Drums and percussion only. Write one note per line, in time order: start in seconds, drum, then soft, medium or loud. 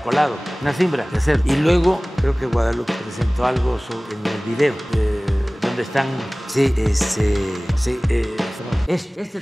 0.12 snare loud
0.12 hi-hat pedal soft
0.12 ride medium
0.46 snare soft
0.46 ride medium
0.67 snare soft
0.81 ride medium
1.15 kick medium
1.15 ride medium
1.34 kick loud
1.34 ride soft
1.49 snare loud
1.49 hi-hat pedal soft
1.49 ride medium
1.69 kick medium
1.84 ride medium
2.04 ride soft
2.18 kick loud
2.18 ride medium
2.53 kick medium
2.53 ride medium
2.73 ride soft
2.88 snare loud
2.88 hi-hat pedal soft
2.88 ride medium
3.21 kick loud
3.21 ride medium
3.43 snare soft
3.56 kick medium
3.56 ride medium
3.91 ride medium
4.11 ride soft
4.25 snare loud
4.25 hi-hat pedal soft
4.25 ride medium
4.59 ride medium
4.79 ride soft
4.93 kick loud
4.93 ride medium
5.28 kick medium
5.28 ride soft
5.47 ride soft
5.62 snare loud
5.62 hi-hat pedal medium
5.62 ride medium
5.97 snare soft
5.97 ride medium
6.18 snare soft
6.32 ride medium
6.66 kick medium
6.66 ride medium
6.86 kick loud
6.86 ride soft
7.01 snare loud
7.01 hi-hat pedal soft
7.01 ride medium
7.20 kick medium
7.35 ride medium
7.55 ride soft
7.69 kick loud
7.69 ride medium
8.04 kick medium
8.04 ride medium
8.23 ride soft
8.38 snare loud
8.38 hi-hat pedal soft
8.38 ride medium
8.72 kick loud
8.72 snare soft
8.72 ride medium